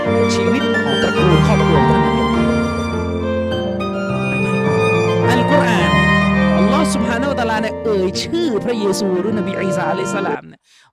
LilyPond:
<<
  \new Staff \with { instrumentName = "Violin" } { \time 2/4 \key bes \major \tempo 4 = 104 d'''8. d'''16 g'''16 a'''16 g'''16 f'''16 | ees'''16 c'''16 d'''16 c'''16 bes''8 c'''8 | d'''4. r8 | g'''8 ees'''16 f'''16 ees'''4 |
d'''16 ees'''16 d'''16 c'''16 bes''4 | c'''8. ees'''16 d'''8. c'''16 | bes''4 r4 | bes'2 |
d''2 | }
  \new Staff \with { instrumentName = "Viola" } { \time 2/4 \key bes \major bes'2 | g'2 | f'4 a'8 c''8 | r4 g'8 a'8~ |
a'4 bes'8 d''8 | ees''4 c''4 | d''4. r8 | bes8 c'8 d'8. ees'16 |
f'4.~ f'16 a'16 | }
  \new Staff \with { instrumentName = "Grand piano" } { \time 2/4 \key bes \major g,16 bes'16 g16 bes'16 d'16 bes'16 g'16 bes'16 | ees,16 bes'16 bes16 bes'16 d,16 bes'16 bes16 bes'16 | f,16 bes'16 bes16 bes'16 f,16 c''16 a16 c''16 | bes,,16 d''16 g16 d''16 c,16 c''16 g16 c''16 |
a,,16 c''16 f16 c''16 bes,,16 d''16 f16 d''16 | ees,16 ees''16 g16 ees''16 ees'16 ees''16 g'16 ees''16 | f,16 bes'16 f16 bes'16 f,16 a'16 f16 a'16 | bes,,16 f16 bes'16 d''16 bes''16 f'16 bes'16 f16 |
bes,,16 bes16 bes'16 d''16 bes''16 bes'16 d'16 bes16 | }
  \new Staff \with { instrumentName = "Cello" } { \clef bass \time 2/4 \key bes \major bes4 a4 | g4 bes4 | bes4 a8 r8 | g4 g4 |
f4 f4 | g2 | bes4 c'8 d'8 | bes4 g4 |
f8 d8 g8 f8 | }
>>